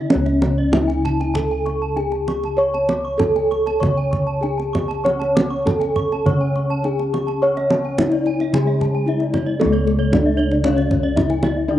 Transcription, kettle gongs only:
0, 0, Header, 1, 2, 480
1, 0, Start_track
1, 0, Tempo, 618557
1, 78, Time_signature, 4, 2, 24, 8
1, 3919, Tempo, 598205
1, 5359, Tempo, 556070
1, 7279, Tempo, 525394
1, 9760, End_track
2, 0, Start_track
2, 0, Title_t, "Kettle gongs"
2, 0, Program_c, 0, 14
2, 0, Note_on_c, 0, 49, 63
2, 80, Note_on_c, 0, 61, 64
2, 117, Note_on_c, 0, 37, 91
2, 523, Note_off_c, 0, 49, 0
2, 1488, Note_off_c, 0, 61, 0
2, 1522, Note_on_c, 0, 62, 44
2, 1584, Note_off_c, 0, 62, 0
2, 2002, Note_on_c, 0, 73, 71
2, 2481, Note_on_c, 0, 62, 50
2, 2543, Note_off_c, 0, 62, 0
2, 2947, Note_off_c, 0, 37, 0
2, 2959, Note_on_c, 0, 49, 61
2, 3409, Note_off_c, 0, 73, 0
2, 3443, Note_on_c, 0, 62, 47
2, 3506, Note_off_c, 0, 62, 0
2, 3919, Note_on_c, 0, 73, 69
2, 4378, Note_off_c, 0, 49, 0
2, 4408, Note_on_c, 0, 62, 42
2, 4472, Note_off_c, 0, 62, 0
2, 4889, Note_on_c, 0, 49, 61
2, 5328, Note_off_c, 0, 73, 0
2, 5361, Note_on_c, 0, 62, 46
2, 5430, Note_off_c, 0, 62, 0
2, 5862, Note_on_c, 0, 73, 70
2, 6305, Note_off_c, 0, 49, 0
2, 6344, Note_on_c, 0, 62, 41
2, 6413, Note_off_c, 0, 62, 0
2, 6812, Note_on_c, 0, 49, 67
2, 7249, Note_off_c, 0, 73, 0
2, 7282, Note_on_c, 0, 62, 42
2, 7355, Note_off_c, 0, 62, 0
2, 7761, Note_on_c, 0, 69, 71
2, 7809, Note_on_c, 0, 37, 107
2, 8205, Note_off_c, 0, 49, 0
2, 8239, Note_on_c, 0, 62, 42
2, 8312, Note_off_c, 0, 62, 0
2, 9163, Note_off_c, 0, 69, 0
2, 9194, Note_on_c, 0, 62, 50
2, 9267, Note_off_c, 0, 62, 0
2, 9669, Note_on_c, 0, 62, 78
2, 9760, Note_off_c, 0, 37, 0
2, 9760, Note_off_c, 0, 62, 0
2, 9760, End_track
0, 0, End_of_file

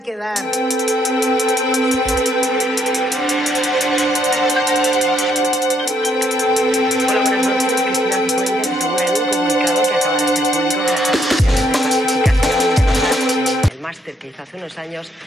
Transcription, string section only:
0, 0, Header, 1, 2, 480
1, 0, Start_track
1, 0, Tempo, 344828
1, 501, Time_signature, 4, 2, 24, 8
1, 19045, End_track
2, 0, Start_track
2, 0, Title_t, "String section"
2, 0, Program_c, 0, 48
2, 503, Note_on_c, 0, 69, 63
2, 504, Note_on_c, 0, 60, 69
2, 504, Note_on_c, 0, 71, 63
2, 505, Note_on_c, 0, 79, 74
2, 4304, Note_off_c, 0, 60, 0
2, 4304, Note_off_c, 0, 69, 0
2, 4304, Note_off_c, 0, 71, 0
2, 4305, Note_off_c, 0, 79, 0
2, 4343, Note_on_c, 0, 78, 77
2, 4345, Note_on_c, 0, 72, 66
2, 4346, Note_on_c, 0, 62, 70
2, 8144, Note_off_c, 0, 78, 0
2, 8145, Note_off_c, 0, 62, 0
2, 8145, Note_off_c, 0, 72, 0
2, 8181, Note_on_c, 0, 79, 78
2, 8182, Note_on_c, 0, 71, 65
2, 8185, Note_on_c, 0, 60, 69
2, 8185, Note_on_c, 0, 69, 64
2, 11983, Note_off_c, 0, 71, 0
2, 11983, Note_off_c, 0, 79, 0
2, 11985, Note_off_c, 0, 60, 0
2, 11985, Note_off_c, 0, 69, 0
2, 12023, Note_on_c, 0, 62, 72
2, 12023, Note_on_c, 0, 72, 65
2, 12024, Note_on_c, 0, 78, 81
2, 15824, Note_off_c, 0, 62, 0
2, 15824, Note_off_c, 0, 72, 0
2, 15824, Note_off_c, 0, 78, 0
2, 15860, Note_on_c, 0, 69, 64
2, 15862, Note_on_c, 0, 60, 71
2, 15863, Note_on_c, 0, 71, 66
2, 15863, Note_on_c, 0, 79, 78
2, 19045, Note_off_c, 0, 60, 0
2, 19045, Note_off_c, 0, 69, 0
2, 19045, Note_off_c, 0, 71, 0
2, 19045, Note_off_c, 0, 79, 0
2, 19045, End_track
0, 0, End_of_file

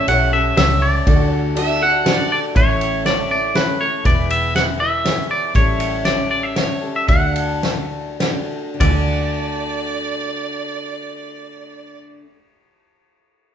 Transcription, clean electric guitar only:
0, 0, Header, 1, 2, 480
1, 0, Start_track
1, 0, Key_signature, 2, "major"
1, 0, Tempo, 497512
1, 1033, Time_signature, 3, 2, 24, 8
1, 5836, Tempo, 526778
1, 7276, Tempo, 588235
1, 8236, Tempo, 624350
1, 11880, End_track
2, 0, Start_track
2, 0, Title_t, "Clean electric guitar"
2, 0, Program_c, 0, 27
2, 83, Note_on_c, 0, 78, 106
2, 315, Note_off_c, 0, 78, 0
2, 319, Note_on_c, 0, 76, 106
2, 544, Note_off_c, 0, 76, 0
2, 555, Note_on_c, 0, 76, 104
2, 792, Note_on_c, 0, 74, 89
2, 801, Note_off_c, 0, 76, 0
2, 1762, Note_on_c, 0, 78, 122
2, 2191, Note_off_c, 0, 74, 0
2, 2236, Note_off_c, 0, 78, 0
2, 2240, Note_on_c, 0, 74, 93
2, 2303, Note_off_c, 0, 74, 0
2, 2476, Note_on_c, 0, 73, 94
2, 2949, Note_off_c, 0, 73, 0
2, 2953, Note_on_c, 0, 74, 91
2, 3185, Note_off_c, 0, 74, 0
2, 3196, Note_on_c, 0, 74, 91
2, 3432, Note_on_c, 0, 71, 74
2, 3440, Note_off_c, 0, 74, 0
2, 3672, Note_on_c, 0, 73, 87
2, 3678, Note_off_c, 0, 71, 0
2, 3914, Note_off_c, 0, 73, 0
2, 3918, Note_on_c, 0, 74, 86
2, 4154, Note_off_c, 0, 74, 0
2, 4158, Note_on_c, 0, 76, 84
2, 4394, Note_off_c, 0, 76, 0
2, 4397, Note_on_c, 0, 78, 92
2, 4461, Note_off_c, 0, 78, 0
2, 4632, Note_on_c, 0, 76, 95
2, 5078, Note_off_c, 0, 76, 0
2, 5122, Note_on_c, 0, 74, 83
2, 5357, Note_off_c, 0, 74, 0
2, 5361, Note_on_c, 0, 73, 74
2, 5835, Note_off_c, 0, 73, 0
2, 5839, Note_on_c, 0, 74, 79
2, 6061, Note_off_c, 0, 74, 0
2, 6072, Note_on_c, 0, 74, 80
2, 6186, Note_off_c, 0, 74, 0
2, 6186, Note_on_c, 0, 76, 84
2, 6302, Note_off_c, 0, 76, 0
2, 6302, Note_on_c, 0, 73, 79
2, 6658, Note_off_c, 0, 73, 0
2, 6667, Note_on_c, 0, 76, 82
2, 6779, Note_off_c, 0, 76, 0
2, 6783, Note_on_c, 0, 78, 74
2, 7446, Note_off_c, 0, 78, 0
2, 7446, Note_on_c, 0, 76, 74
2, 7710, Note_off_c, 0, 76, 0
2, 8234, Note_on_c, 0, 74, 66
2, 10673, Note_off_c, 0, 74, 0
2, 11880, End_track
0, 0, End_of_file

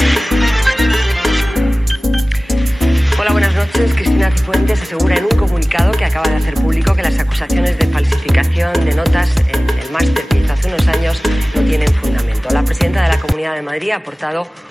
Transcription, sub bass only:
0, 0, Header, 1, 2, 480
1, 0, Start_track
1, 0, Tempo, 625000
1, 237, Time_signature, 4, 2, 24, 8
1, 10233, End_track
2, 0, Start_track
2, 0, Title_t, "Sub bass"
2, 0, Program_c, 0, 38
2, 0, Note_on_c, 0, 37, 105
2, 96, Note_off_c, 0, 37, 0
2, 237, Note_on_c, 0, 32, 107
2, 521, Note_off_c, 0, 32, 0
2, 605, Note_on_c, 0, 35, 90
2, 877, Note_off_c, 0, 35, 0
2, 958, Note_on_c, 0, 32, 93
2, 1143, Note_off_c, 0, 32, 0
2, 1198, Note_on_c, 0, 33, 103
2, 1481, Note_off_c, 0, 33, 0
2, 1565, Note_on_c, 0, 32, 93
2, 1837, Note_off_c, 0, 32, 0
2, 1917, Note_on_c, 0, 33, 89
2, 2103, Note_off_c, 0, 33, 0
2, 2158, Note_on_c, 0, 37, 110
2, 2441, Note_off_c, 0, 37, 0
2, 2525, Note_on_c, 0, 39, 87
2, 2797, Note_off_c, 0, 39, 0
2, 2878, Note_on_c, 0, 37, 98
2, 3063, Note_off_c, 0, 37, 0
2, 3118, Note_on_c, 0, 35, 109
2, 3401, Note_off_c, 0, 35, 0
2, 3484, Note_on_c, 0, 35, 91
2, 3670, Note_off_c, 0, 35, 0
2, 3837, Note_on_c, 0, 37, 103
2, 3936, Note_off_c, 0, 37, 0
2, 4077, Note_on_c, 0, 32, 107
2, 4361, Note_off_c, 0, 32, 0
2, 4444, Note_on_c, 0, 35, 91
2, 4717, Note_off_c, 0, 35, 0
2, 4797, Note_on_c, 0, 32, 98
2, 4982, Note_off_c, 0, 32, 0
2, 5038, Note_on_c, 0, 33, 100
2, 5321, Note_off_c, 0, 33, 0
2, 5405, Note_on_c, 0, 32, 87
2, 5677, Note_off_c, 0, 32, 0
2, 5758, Note_on_c, 0, 33, 87
2, 5943, Note_off_c, 0, 33, 0
2, 5997, Note_on_c, 0, 37, 108
2, 6281, Note_off_c, 0, 37, 0
2, 6365, Note_on_c, 0, 39, 91
2, 6637, Note_off_c, 0, 39, 0
2, 6718, Note_on_c, 0, 37, 95
2, 6903, Note_off_c, 0, 37, 0
2, 6958, Note_on_c, 0, 35, 111
2, 7241, Note_off_c, 0, 35, 0
2, 7325, Note_on_c, 0, 35, 91
2, 7510, Note_off_c, 0, 35, 0
2, 7677, Note_on_c, 0, 37, 103
2, 7776, Note_off_c, 0, 37, 0
2, 7918, Note_on_c, 0, 32, 107
2, 8201, Note_off_c, 0, 32, 0
2, 8284, Note_on_c, 0, 35, 80
2, 8557, Note_off_c, 0, 35, 0
2, 8638, Note_on_c, 0, 32, 99
2, 8823, Note_off_c, 0, 32, 0
2, 8877, Note_on_c, 0, 33, 99
2, 9161, Note_off_c, 0, 33, 0
2, 9245, Note_on_c, 0, 32, 84
2, 9517, Note_off_c, 0, 32, 0
2, 9598, Note_on_c, 0, 33, 89
2, 9783, Note_off_c, 0, 33, 0
2, 9838, Note_on_c, 0, 37, 115
2, 10121, Note_off_c, 0, 37, 0
2, 10205, Note_on_c, 0, 39, 86
2, 10233, Note_off_c, 0, 39, 0
2, 10233, End_track
0, 0, End_of_file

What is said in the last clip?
Hola, buenas noches. Cristina Cifuentes asegura en un comunicado que acaba de hacer público que las acusaciones de falsificación de notas en el máster que hizo hace unos años no tienen fundamento. La presidenta de la Comunidad de Madrid ha aportado